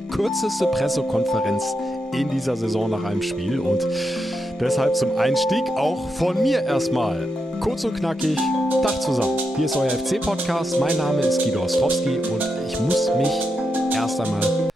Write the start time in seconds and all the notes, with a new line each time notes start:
0.09 C4
0.27 A5
0.60 C5 E5
0.77 E5
0.94 C4
1.12 C5
1.28 A5
1.45 G4
1.62 G5
1.79 C4
2.12 F3
2.30 D5
2.64 F4
2.81 A4
2.98 F3
3.15 F4
3.31 D5
3.48 C4
3.65 C5
3.82 F3
4.16 A3
4.33 F5
4.66 A4 C5
4.83 C5
5.01 A3
5.17 C5
5.34 A5
5.51 C4
5.68 G5
5.85 C4
6.19 E3
6.36 C5
6.69 E4 G4
6.86 G4
7.03 E3
7.19 G4
7.36 E5
7.53 G3
7.70 D5
7.87 G3
8.21 C4, maracas
8.37 C4 G5 A5, maracas
8.54 C5
8.71 C5 G5, maracas
8.88 C5 E5, maracas
9.05 C4 D5 A5
9.21 G4 G5, maracas
9.38 F5, maracas
9.55 G4 G5
9.72 E5 G5, maracas
9.89 C4 G5, maracas
10.06 C5
10.22 F3, maracas
10.38 F3 C5 D5, maracas
10.56 F4
10.72 F4 C5, maracas
10.88 F4 A4, maracas
11.05 F3 G4 D5
11.22 C4 C5, maracas
11.39 B4, maracas
11.56 C4 C5
11.73 A4 C5, maracas
11.89 F3 C5, maracas
12.07 F4
12.24 A3, maracas
12.40 A3 E5 F5, maracas
12.57 A4
12.74 A4 E5, maracas
12.90 A4 C5, maracas
13.07 A3 B4 F5
13.24 E4 G5, maracas
13.41 F5, maracas
13.58 C4 G5
13.74 C4 G5, maracas
13.91 C4 G5, maracas
14.09 C5
14.24 E3, maracas
14.41 E3 B4 C5, maracas
14.59 E4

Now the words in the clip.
kürzeste Pressekonferenz in dieser Saison nach einem Spiel und deshalb zum Einstieg auch von mir erstmal kurz und knackig. Tag zusammen. Hier ist euer FC-Podcast. Mein Name ist Guido Ostrowski und ich muss mich erst einmal